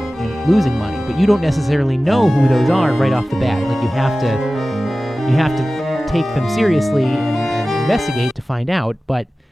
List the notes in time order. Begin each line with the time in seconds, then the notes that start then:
Already playing: D#2 C4 G#4 C6
0.16 D#2 A#3 G4 G5
0.48 C4
0.64 C#4
0.79 D#4
0.95 C4
1.11 A#3
1.27 C4
1.42 C#4
1.74 D#4
1.90 F4
2.05 G#2 D#4 D#5 G#5
2.21 C#5
2.37 C3 C5
2.52 A#4
2.68 A#2 G#4 C6
2.99 G#2 C#6
3.15 C6
3.30 G2 C#4 A#4 A#5
3.39 C6
3.47 A#5
3.54 C6
3.62 A#2 C#5 A#5
3.93 C3 C4 D#5 G#5
4.24 C#3 C#5
4.40 C5
4.55 C3 A#4 D#5
4.71 G#2
4.86 A#2 G#4
5.17 C3 D#4 G4 G5
5.48 G#4
5.64 A#4
5.79 D#3 D#4 D#5
5.95 D3
6.10 C3 G4
6.26 A#2
6.41 G#2 F4
6.73 D#4
7.03 A#2 D4 F5
7.34 D3 F4
7.65 D#3 G4 G5
7.97 D3 G#4
8.13 C3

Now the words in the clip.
and losing money but you don't necessarily know who those are right off the bat. Like you have to you have to take them seriously and and investigate to find out but